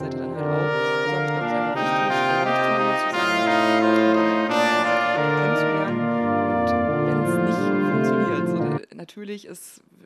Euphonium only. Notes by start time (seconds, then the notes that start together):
0.02 C3
0.37 D3
0.72 C3
1.06 D3
1.41 A#2
1.75 C3
3.12 A2
4.48 A#2
5.16 D3
5.51 D#3
5.86 A#3
6.90 D3
7.24 F3
7.58 G3
7.93 A3
8.27 F3
8.61 D3